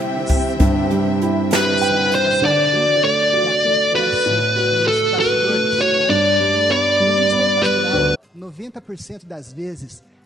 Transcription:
Already playing: grand piano C3 G3 E4 G4, string section C3 C4 E5 G5
0.29 kick, closed hi-hat
0.60 grand piano G2, kick, closed hi-hat
0.90 grand piano G3, closed hi-hat
1.22 grand piano E4, closed hi-hat
1.51 grand piano G4, snare, closed hi-hat
1.55 lead electric guitar B4
1.81 grand piano G5, closed hi-hat
2.12 lead electric guitar C5, closed hi-hat
2.42 grand piano D3, lead electric guitar D5
2.73 grand piano F#4
3.03 grand piano A3, lead electric guitar D5
3.33 grand piano F#4
3.64 grand piano A3
3.95 grand piano F#4, lead electric guitar B4
4.26 grand piano A2
4.56 grand piano F#4
4.87 grand piano A3, lead electric guitar A4
5.17 grand piano F#4, lead electric guitar B4
5.49 grand piano A3
5.78 grand piano F#4, lead electric guitar C#5
6.09 grand piano G2, lead electric guitar D5
6.40 grand piano G3
6.69 grand piano B3, lead electric guitar D5
7.00 grand piano G3
7.31 grand piano B3
7.62 grand piano G3, lead electric guitar B4
7.93 grand piano D2

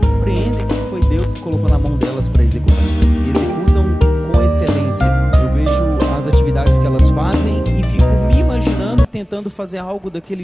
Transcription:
Already playing: nylon-string guitar B3 D#4
0.01 fingered electric bass G#1, nylon-string guitar G#2, reed electric piano G#3 B3 D#4, synth keys A#4, kick, closed hi-hat
0.06 reed electric piano A#5
0.35 nylon-string guitar D#4, snare, closed hi-hat
0.53 closed hi-hat
0.68 nylon-string guitar B3, synth keys B4, snare, closed hi-hat
0.86 closed hi-hat
1.01 fingered electric bass G#1, nylon-string guitar D#4, kick, closed hi-hat
1.19 closed hi-hat
1.35 closed hi-hat
1.52 fingered electric bass G#2, closed hi-hat
1.68 fingered electric bass G#1, nylon-string guitar D#4, kick, closed hi-hat
1.86 fingered electric bass B1, closed hi-hat
2.01 snare, closed hi-hat
2.19 fingered electric bass A#1
2.35 fingered electric bass C#2, nylon-string guitar D#4, kick, closed hi-hat
2.51 fingered electric bass D2, closed hi-hat
2.66 fingered electric bass D#2, nylon-string guitar D#3, brass ensemble D#3 A#3 G4, reed electric piano G3 A#3 D4 D#4, kick, crash
2.72 reed electric piano A#4
3.02 nylon-string guitar A#3, kick, closed hi-hat
3.35 nylon-string guitar D4, synth keys G4, snare, closed hi-hat
3.42 synth keys F4
3.50 synth keys G4
3.67 fingered electric bass D#2, nylon-string guitar G4, kick, closed hi-hat
4.01 fingered electric bass D#3, nylon-string guitar D4, synth keys A#4, kick, closed hi-hat
4.34 fingered electric bass D#2, nylon-string guitar A#3, synth keys D5, kick, closed hi-hat
4.67 fingered electric bass G2, nylon-string guitar D4, snare, closed hi-hat
4.99 fingered electric bass C2, nylon-string guitar C3, reed electric piano G3 C4 D#4, brass ensemble C4, synth keys F5, closed hi-hat
5.04 reed electric piano C5
5.33 fingered electric bass C2, nylon-string guitar C3, synth keys D#5, kick, closed hi-hat
5.66 nylon-string guitar D#4, synth keys D5, snare, closed hi-hat
6.00 nylon-string guitar G4, synth keys C5, snare, closed hi-hat
6.33 fingered electric bass C2, synth keys A#4, nylon-string guitar D5, kick, closed hi-hat
6.66 fingered electric bass C3, nylon-string guitar G4, synth keys C5, kick, closed hi-hat
6.99 fingered electric bass C2, reed electric piano G3 C4 D4 D#4 C5, nylon-string guitar D#4, kick, closed hi-hat
7.33 fingered electric bass D#2, nylon-string guitar G4, snare, closed hi-hat
7.66 fingered electric bass A#1, nylon-string guitar C5, closed hi-hat
7.83 nylon-string guitar D5
7.97 fingered electric bass B1, nylon-string guitar B2, brass ensemble F#3 B3 D#4, reed electric piano B3 D#4 F#4 A#5, kick, closed hi-hat
8.02 reed electric piano D#5
8.33 nylon-string guitar D#4, kick, snare, closed hi-hat
8.65 nylon-string guitar F#4, snare, closed hi-hat
8.98 fingered electric bass B1, nylon-string guitar B4, synth keys C#5, kick, closed hi-hat

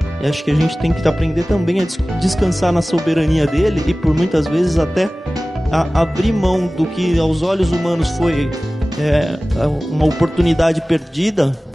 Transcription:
Already playing: grand piano D5
0.01 fingered electric bass E2, string section D4 E4 G4 B4, kick, closed hi-hat
0.21 muted clean electric guitar stroke
0.30 clean electric guitar D4, closed hi-hat
0.50 fingered electric bass D2, clean electric guitar B3, string section D4 E4 G4 B4, closed hi-hat
0.60 fm electric piano D4 F#4 G4 B4, grand piano F#5, muted fingered electric bass stroke, snare, closed hi-hat
0.80 fingered electric bass B1, clean electric guitar E4
0.90 fingered electric bass A1, fm electric piano C4 E4 G4 B4, grand piano E5, muted clean electric guitar stroke, kick, open hi-hat
1.09 clean electric guitar D4, grand piano E5, closed hi-hat
1.20 kick, closed hi-hat
1.39 string section C4 E4 G4 A4, snare
1.49 fingered electric bass A2, clean electric guitar C4, fm electric piano C4 E4 G4 B4, kick, closed hi-hat
1.70 closed hi-hat
1.79 muted clean electric guitar stroke, snare, closed hi-hat
1.99 fm electric piano C4 E4 G4 B4, kick
2.08 fingered electric bass A1, clean electric guitar A3, string section C4 E4 G4 A4, grand piano F#5, closed hi-hat
2.28 fingered electric bass F#1, clean electric guitar G3, closed hi-hat
2.33 grand piano D#5
2.38 fingered electric bass G1, string section D4 E4 G4 B4, fm electric piano D4 E4 A4 B4, grand piano E5, kick, closed hi-hat
2.59 muted clean electric guitar stroke
2.68 clean electric guitar D4, closed hi-hat
2.88 clean electric guitar B3, string section D4 E4 G4 B4, closed hi-hat
2.98 grand piano D5, snare, closed hi-hat
3.18 clean electric guitar E4, muted fingered electric bass stroke
3.27 fingered electric bass B1, grand piano C5, muted clean electric guitar stroke, kick, open hi-hat
3.47 clean electric guitar D4, grand piano E5, closed hi-hat
3.57 fingered electric bass C2, fm electric piano D4 D#4 G4 B4, kick, closed hi-hat
3.64 fm electric piano E4
3.76 string section C4 E4 G4 B4, snare
3.87 clean electric guitar B3, muted fingered electric bass stroke, kick, closed hi-hat
4.07 fingered electric bass C2, kick, closed hi-hat
4.17 fm electric piano D4 E4 G4 A#4, muted clean electric guitar stroke, muted fingered electric bass stroke, snare, closed hi-hat
4.24 fm electric piano B4
4.37 fingered electric bass D2
4.46 clean electric guitar A3, string section C4 E4 G4 B4, grand piano D5, closed hi-hat
4.66 fingered electric bass D2, clean electric guitar G3, closed hi-hat
4.76 fingered electric bass E2, string section D4 E4 G4 B4, kick, closed hi-hat
4.96 muted clean electric guitar stroke
5.06 clean electric guitar D4, closed hi-hat
5.25 fingered electric bass D2, clean electric guitar B3, string section D4 E4 G4 B4, closed hi-hat
5.35 fm electric piano D4 F#4 G4 B4, grand piano F#5, muted fingered electric bass stroke, snare, closed hi-hat
5.55 fingered electric bass B1, clean electric guitar E4
5.65 fingered electric bass D2, fm electric piano C4 E4 F#4 A4, muted clean electric guitar stroke, kick, open hi-hat
5.72 fm electric piano G4
5.85 clean electric guitar D4, closed hi-hat
5.95 grand piano E5, kick, closed hi-hat
6.14 string section C4 D4 G4 A4, snare
6.24 fingered electric bass D3, fm electric piano C4 E4 G4 B4, clean electric guitar C4, kick, closed hi-hat
6.45 kick, closed hi-hat
6.54 grand piano D5, muted clean electric guitar stroke
6.74 fm electric piano C4 E4 G4 A4
6.84 clean electric guitar A3, string section C4 D4 G4 A4
7.04 clean electric guitar A3
7.13 fingered electric bass A1, clean electric guitar A3, kick, crash, tambourine
7.43 muted clean electric guitar stroke, closed hi-hat, tambourine
7.62 fingered electric bass C2, clean electric guitar C4, string section C4 E4 G4 A4, kick, closed hi-hat
7.72 grand piano E5, muted clean electric guitar stroke, snare, closed hi-hat, tambourine
7.93 string section C4 E4 G4 A4
8.02 fingered electric bass A1, clean electric guitar C4, fm electric piano C4 E4 G4 B4, grand piano F#5, kick, open hi-hat, tambourine
8.22 clean electric guitar D4, grand piano E5, closed hi-hat
8.32 fingered electric bass A1, fm electric piano C4 E4 G4 A4, grand piano C5, closed hi-hat
8.52 string section C4 E4 G4 A4, clean electric guitar C4, snare
8.62 fingered electric bass A2, fm electric piano C4 E4 G4 C5, muted clean electric guitar stroke, closed hi-hat, tambourine
8.82 clean electric guitar A3, kick, closed hi-hat
8.92 muted clean electric guitar stroke, snare, closed hi-hat, tambourine
9.12 fingered electric bass A2, kick
9.22 clean electric guitar C4, open hi-hat, tambourine
9.41 fingered electric bass G1, clean electric guitar A3, closed hi-hat
9.51 fingered electric bass A1, clean electric guitar A3, kick, closed hi-hat, tambourine
9.81 fm electric piano C4 E4 G4 B4, muted clean electric guitar stroke, closed hi-hat, tambourine
10.01 fingered electric bass C2, string section C4 E4 G4 A4, clean electric guitar C4, kick, closed hi-hat
10.10 grand piano E5, muted clean electric guitar stroke, snare, closed hi-hat, tambourine
10.30 string section C4 E4 G4 A4
10.40 fingered electric bass A1, clean electric guitar C4, grand piano F#5, kick, open hi-hat, tambourine

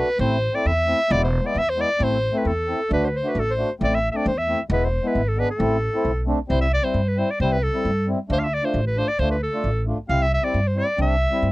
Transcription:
0.00 clarinet B4
0.18 upright bass A1, accordion A3 C4 E4, clarinet C5
0.53 accordion A3 C4 E4, clarinet D5
0.66 upright bass E2, clarinet E5
0.86 accordion A3 C4 E4
1.09 upright bass E1, accordion G#3 B3 E4, clarinet D5
1.24 clarinet C5
1.42 accordion G#3 B3 E4, clarinet D5
1.55 upright bass E2, clarinet E5
1.70 clarinet C5
1.77 accordion G#3 B3 E4
1.81 clarinet D5
1.99 upright bass A1, accordion A3 C4 E4
2.03 clarinet C5
2.32 accordion A3 C4 E4
2.37 clarinet B4
2.45 upright bass E2, clarinet A4
2.67 accordion A3 C4 E4
2.90 upright bass D2, accordion A3 D4 F#4, clarinet B4
3.04 clarinet B4 C5
3.15 clarinet C5
3.23 accordion A3 D4 F#4, clarinet B4
3.35 upright bass A1
3.40 clarinet A4
3.50 clarinet C5
3.57 accordion A3 D4 F#4
3.80 upright bass A1, accordion A3 C4 E4, clarinet D5
3.95 clarinet E5
4.12 accordion A3 C4 D4, clarinet E5
4.17 clarinet D5
4.26 upright bass E2, clarinet C5
4.38 clarinet E5
4.48 accordion A3 C4 E4
4.70 upright bass E1, accordion G#3 B3 E4, clarinet B4
4.84 clarinet C5
5.03 accordion G#3 B3 E4
5.07 clarinet B4
5.15 upright bass G#1
5.28 clarinet A4
5.37 accordion G#3 B3 D4, clarinet B4
5.50 clarinet A4
5.58 upright bass A1, accordion A3 C4 E4
5.94 accordion A3 C4 E4
6.05 upright bass B1
6.26 accordion A3 C4 D4
6.48 upright bass C2, accordion G3 C4 E4, clarinet C5
6.61 clarinet E5
6.73 clarinet D5
6.82 accordion G3 C4 E4, clarinet C5
6.94 upright bass G2
7.08 clarinet B4
7.17 accordion G3 C4 E4, clarinet C5
7.30 clarinet D5
7.40 upright bass C2, accordion G3 C4 E4, clarinet C5
7.52 clarinet B4
7.63 clarinet A4
7.73 accordion G3 C4 E4
7.85 upright bass G2
8.07 accordion G3 C4 E4
8.29 upright bass D2, accordion A3 D4 F4, clarinet C5
8.39 clarinet F5
8.44 clarinet E5
8.54 clarinet D5
8.62 accordion A3 D4 F4, clarinet C5
8.74 upright bass A1
8.87 clarinet B4
8.97 accordion A3 D4 F4, clarinet C5
9.08 clarinet D5
9.19 upright bass D2, accordion A3 D4 F4, clarinet C5
9.31 clarinet B4
9.43 clarinet A4
9.53 accordion A3 D4 F4
9.64 upright bass A1
9.86 accordion A3 D4 F4
10.08 upright bass C2, accordion G3 C4 E4, clarinet F5
10.22 clarinet E5
10.34 clarinet E5
10.42 accordion G3 C4 E4, clarinet D5
10.54 upright bass G2
10.67 clarinet C5
10.75 accordion G3 C4 E4, clarinet D5
10.97 upright bass C2, accordion G3 C4 D4
11.02 clarinet E5
11.31 accordion G3 C4 E4
11.42 upright bass G2

